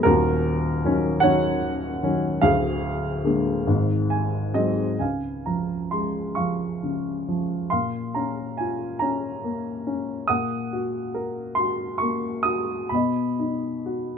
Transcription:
0.03 2.39 D#1 medium
0.03 2.39 D#2 medium
0.03 1.19 F#4 medium
0.03 1.25 A#4 medium
0.85 1.22 D#3 medium
0.85 1.22 F#3 soft
0.85 1.23 C#4 medium
1.20 2.00 D#3 soft
1.20 2.00 F#3 soft
1.20 2.01 C#4 medium
1.20 2.39 C#5 medium
1.20 2.45 F#5 medium
2.03 2.42 D#3 soft
2.03 2.42 F#3 soft
2.03 2.42 C#4 medium
2.41 3.63 D1 medium
2.41 3.63 D2 medium
2.41 4.07 G#4 medium
2.41 4.05 F5 medium
3.25 3.66 D3 soft
3.25 3.66 G#3 soft
3.25 3.66 A#3 soft
3.67 4.95 G#1 medium
3.67 4.95 G#2 medium
4.10 4.51 G#5 medium
4.54 4.98 F#3 soft
4.54 4.98 G#3 soft
4.54 4.98 C4 soft
4.54 4.96 D#5 medium
4.99 7.66 C#2 soft
4.99 6.33 F5 soft
4.99 5.46 G#5 soft
5.46 6.36 F3 soft
5.46 5.92 A#5 soft
5.91 7.67 G#3 soft
5.91 6.38 C6 soft
6.35 7.27 F3 soft
6.35 7.66 F5 soft
6.35 7.66 C#6 medium
6.83 7.69 C#3 soft
7.28 7.70 F3 soft
7.70 10.25 A#2 soft
7.70 8.96 F5 soft
7.70 8.15 C6 medium
8.15 9.00 C#4 soft
8.15 8.59 A#5 medium
8.57 10.26 F4 soft
8.57 9.01 G#5 medium
8.99 9.85 C#4 soft
8.99 9.91 A#5 medium
9.44 10.26 A#3 soft
9.87 10.28 C#4 soft
10.28 12.90 A#2 soft
10.28 11.55 F#5 medium
10.28 11.10 D#6 medium
10.73 11.57 F#4 soft
11.14 12.89 A#4 soft
11.55 12.44 F#4 soft
11.55 12.02 C6 medium
11.98 12.90 A#3 soft
11.98 12.47 C#6 medium
12.43 12.91 F#4 soft
12.43 12.92 D#6 medium
12.89 14.17 B2 soft
12.89 14.17 B5 medium
12.95 14.17 D#5 soft
13.39 14.17 D#4 soft
13.86 14.17 F#4 soft

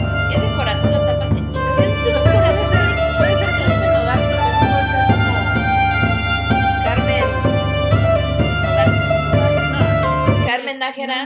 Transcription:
0.00 1.76 D2 medium
0.00 0.35 F5 medium
0.35 1.26 D5 medium
0.35 frame drum medium
0.84 frame drum medium
1.31 frame drum medium
1.54 1.76 C5 medium
1.54 1.78 C5 medium
1.77 7.42 D2 medium
1.77 2.27 D5 medium
1.77 2.26 D5 medium
1.77 frame drum medium
2.25 2.48 E5 medium
2.25 2.50 E5 medium
2.25 frame drum medium
2.48 2.71 D5 medium
2.48 2.74 D5 medium
2.72 3.16 F5 medium
2.72 2.97 F5 medium
2.72 frame drum medium
2.97 3.21 E5 medium
3.19 3.41 D5 medium
3.19 3.45 D5 loud
3.19 frame drum medium
3.43 3.65 F5 medium
3.43 3.70 F5 medium
3.67 3.89 E5 medium
3.67 3.94 E5 medium
3.67 frame drum medium
3.90 4.16 E5 medium
3.90 4.17 E5 medium
4.14 4.40 D5 medium
4.14 frame drum medium
4.38 4.63 A5 medium
4.38 4.65 A5 medium
4.61 5.11 G5 medium
4.61 5.12 G5 loud
4.61 frame drum medium
5.09 5.57 F5 medium
5.09 5.35 F5 medium
5.09 frame drum medium
5.35 5.45 F5 medium
5.55 5.92 G5 medium
5.55 5.94 G5 medium
5.55 frame drum medium
5.91 6.01 F5 medium
5.91 6.05 F5 medium
6.02 6.51 F5 medium
6.02 frame drum medium
6.49 6.87 G5 medium
6.49 6.86 G5 medium
6.49 frame drum medium
6.74 frame drum soft
6.85 6.96 E5 medium
6.85 6.97 E5 medium
6.97 7.21 D5 medium
6.97 7.22 D5 medium
6.97 frame drum medium
7.21 7.46 C5 medium
7.21 7.45 C5 medium
7.21 frame drum soft
7.44 10.49 D2 medium
7.44 7.93 D5 medium
7.44 7.92 D5 medium
7.44 frame drum medium
7.91 8.15 E5 medium
7.91 7.97 E5 medium
7.91 frame drum medium
7.95 8.04 F5 medium
8.04 8.15 E5 medium
8.15 8.26 D5 medium
8.15 8.37 D5 medium
8.39 8.65 F5 medium
8.39 8.63 F5 medium
8.39 frame drum medium
8.63 8.88 E5 medium
8.63 8.86 E5 medium
8.86 9.10 F5 medium
8.86 9.33 F5 medium
8.86 frame drum medium
9.10 9.33 E5 medium
9.33 9.57 D5 medium
9.33 9.58 D5 medium
9.33 frame drum medium
9.56 9.79 F5 medium
9.56 9.81 F5 medium
9.79 10.04 E5 medium
9.79 10.03 E5 medium
9.79 frame drum medium
10.03 10.27 C5 medium
10.26 10.49 D5 medium
10.26 frame drum medium

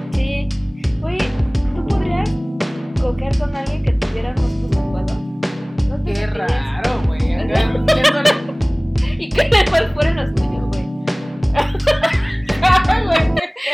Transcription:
0.00 1.14 C3 medium
0.00 1.15 E3 medium
0.00 1.16 G3 medium
0.00 1.17 B3 medium
0.00 1.18 D4 medium
0.14 0.68 G1 medium
0.14 kick medium
0.14 closed hi-hat medium
0.51 closed hi-hat loud
0.84 1.11 A1 medium
0.84 kick medium
0.84 closed hi-hat medium
1.20 1.47 G1 medium
1.20 1.54 A3 medium
1.20 1.53 C4 medium
1.20 snare loud
1.20 snare medium
1.20 closed hi-hat loud
1.39 kick medium
1.55 1.82 F1 medium
1.55 1.74 B3 medium
1.55 1.74 D4 medium
1.55 kick medium
1.55 closed hi-hat medium
1.75 2.09 C4 medium
1.75 1.99 E4 medium
1.86 4.31 D3 medium
1.86 4.32 F3 medium
1.86 4.33 A3 medium
1.86 kick loud
1.90 2.33 G1 loud
1.90 4.34 B3 medium
1.90 1.99 D#4 medium
1.90 closed hi-hat medium
2.00 4.37 E4 medium
2.26 closed hi-hat medium
2.61 snare loud
2.61 snare medium
2.61 closed hi-hat medium
2.96 3.50 F1 medium
2.96 kick medium
2.96 closed hi-hat medium
3.31 kick medium
3.31 closed hi-hat loud
3.53 snare soft
3.66 3.94 G1 medium
3.66 closed hi-hat medium
3.87 kick loud
4.02 4.29 F1 medium
4.02 snare loud
4.02 snare medium
4.02 closed hi-hat medium
4.35 4.64 G1 medium
4.35 4.71 D3 medium
4.35 4.72 F3 medium
4.35 4.72 A3 medium
4.35 4.73 B3 medium
4.35 4.73 E4 medium
4.35 kick medium
4.35 open hi-hat medium
4.69 5.15 A1 loud
4.69 6.78 C3 medium
4.69 6.79 E3 medium
4.69 6.80 G3 medium
4.69 kick loud
4.73 6.81 B3 medium
4.73 6.82 D4 medium
4.73 closed hi-hat medium
5.08 closed hi-hat medium
5.43 snare loud
5.43 snare medium
5.43 closed hi-hat medium
5.78 6.32 G1 medium
5.78 kick medium
5.78 closed hi-hat medium
6.15 closed hi-hat medium
6.49 6.76 A1 medium
6.49 kick medium
6.49 closed hi-hat medium
6.84 7.11 G1 medium
6.84 7.18 A3 medium
6.84 7.18 C4 medium
6.84 snare loud
6.84 snare medium
6.84 closed hi-hat loud
7.04 kick medium
7.19 7.47 F1 medium
7.19 7.39 B3 medium
7.19 7.39 D4 medium
7.19 kick loud
7.19 closed hi-hat medium
7.40 7.73 C4 medium
7.40 7.63 E4 medium
7.51 7.97 G1 loud
7.51 9.96 D3 medium
7.51 9.97 F3 medium
7.51 9.98 A3 medium
7.51 kick loud
7.55 9.99 B3 medium
7.55 7.64 D#4 medium
7.55 closed hi-hat medium
7.65 10.02 E4 medium
7.90 closed hi-hat medium
8.25 snare loud
8.25 snare medium
8.25 closed hi-hat medium
8.61 9.15 F1 medium
8.61 kick medium
8.61 closed hi-hat medium
8.95 kick loud
8.95 closed hi-hat loud
9.31 9.58 G1 medium
9.31 closed hi-hat medium
9.52 kick loud
9.66 9.94 F1 medium
9.66 snare loud
9.66 snare medium
9.66 closed hi-hat loud
10.00 10.29 G1 medium
10.00 10.36 D3 medium
10.00 10.37 F3 medium
10.00 10.37 A3 medium
10.00 10.37 B3 medium
10.00 10.38 E4 medium
10.00 kick medium
10.00 closed hi-hat medium
10.33 10.79 A1 loud
10.33 12.43 C3 medium
10.33 12.44 E3 medium
10.33 12.45 G3 medium
10.33 kick loud
10.33 closed hi-hat medium
10.39 12.46 B3 medium
10.39 12.47 D4 medium
10.73 closed hi-hat medium
11.07 snare loud
11.07 snare medium
11.07 closed hi-hat medium
11.43 11.97 G1 medium
11.43 kick medium
11.43 closed hi-hat medium
11.80 closed hi-hat loud
12.13 12.41 A1 medium
12.13 kick medium
12.13 closed hi-hat medium
12.49 12.76 G1 medium
12.49 12.83 A3 medium
12.49 12.83 C4 medium
12.49 snare loud
12.49 snare medium
12.49 closed hi-hat loud
12.69 kick medium
12.84 13.11 F1 medium
12.84 13.04 B3 medium
12.84 13.03 D4 medium
12.84 kick medium
12.84 closed hi-hat medium
13.04 13.38 C4 medium
13.04 13.28 E4 medium
13.16 13.40 G1 loud
13.16 13.40 D3 medium
13.16 13.40 F3 medium
13.16 13.40 A3 medium
13.16 kick loud
13.20 13.40 B3 medium
13.20 13.29 D#4 medium
13.20 closed hi-hat medium
13.29 13.40 E4 medium

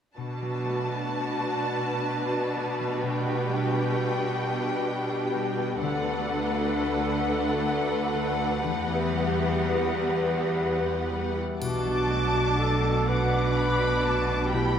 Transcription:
0.17 3.01 B2 soft
0.17 5.78 B2 soft
0.17 5.78 D4 soft
0.17 2.99 F#4 soft
0.17 5.78 B4 soft
0.17 2.99 A5 soft
0.42 2.79 F#3 soft
0.66 2.56 A3 soft
0.90 1.36 F#4 soft
1.14 1.61 D5 soft
1.37 1.85 F#4 soft
1.62 2.08 D5 soft
1.86 2.32 F#4 soft
2.10 3.93 D5 soft
2.33 3.07 F#4 soft
2.57 3.07 A3 soft
2.80 3.07 F#3 soft
3.03 5.85 B2 soft
3.03 5.78 G4 soft
3.03 5.82 G5 soft
3.26 5.57 B3 soft
3.48 5.34 G3 soft
3.71 4.17 G4 soft
3.94 4.40 D5 soft
4.18 4.64 G4 soft
4.42 4.87 D5 soft
4.65 5.11 G4 soft
4.89 8.69 D5 soft
5.12 5.86 G4 soft
5.35 5.86 G3 soft
5.58 9.48 B3 soft
5.81 8.65 D2 soft
5.81 8.68 D3 soft
5.81 8.60 D4 soft
5.81 8.60 A4 soft
5.81 11.37 B4 soft
5.81 11.37 F#5 soft
6.05 8.38 D4 soft
6.28 8.14 A3 soft
6.51 6.96 F#4 soft
6.75 7.20 B4 soft
6.97 7.43 F#4 soft
7.21 7.67 B4 soft
7.44 7.90 F#4 soft
7.68 9.60 B4 soft
7.91 9.36 F#4 soft
8.15 8.68 A3 soft
8.40 8.68 D4 soft
8.64 11.41 E2 medium
8.64 11.65 E3 soft
8.64 11.40 B3 soft
8.64 11.37 G4 medium
8.88 11.35 E4 soft
9.13 11.09 G3 soft
9.37 9.84 F#4 soft
9.62 10.08 B4 soft
9.85 10.33 F#4 soft
10.09 10.58 B4 soft
10.34 10.83 F#4 soft
10.59 14.49 B4 soft
10.84 12.33 F#4 soft
11.11 11.65 G3 soft
11.36 11.65 E4 soft
11.61 14.79 B1 soft
11.61 14.52 B2 soft
11.61 14.79 B2 soft
11.61 13.04 D4 soft
11.61 12.60 F#4 medium
11.61 13.05 A5 soft
11.61 13.05 D6 soft
11.61 triangle soft
11.85 14.28 F#3 soft
12.09 14.04 A3 soft
12.34 13.80 F#4 soft
12.59 13.10 A4 soft
12.84 13.32 A4 soft
13.07 14.49 D4 soft
13.07 14.53 B4 medium
13.07 14.57 F#5 soft
13.07 13.58 F#5 soft
13.07 14.51 D6 soft
13.33 14.57 A4 soft
13.58 14.06 B5 soft
13.81 14.57 F#4 soft
14.05 14.57 A3 soft
14.05 14.53 A5 soft
14.29 14.57 F#3 soft
14.52 14.79 B2 soft
14.52 14.79 E4 medium
14.52 14.79 G4 soft
14.52 14.79 G5 soft
14.52 14.79 B5 soft

